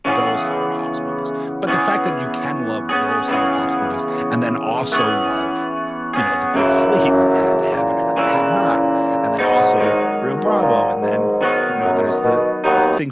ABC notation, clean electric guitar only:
X:1
M:4/4
L:1/8
Q:"Swing 16ths" 1/4=74
K:C#dor
V:1 name="Clean electric guitar"
[C,E,B,CG]4 [E,B,CG]3 [B,CG] | [C,E,B,CG]4 [E,B,CG]3 [B,CG] | [F,,C,E,E]4 [C,E,E]3 [F,B,D] | [G,,D,F,D]4 [D,F,B,D]3 [F,B,D] |]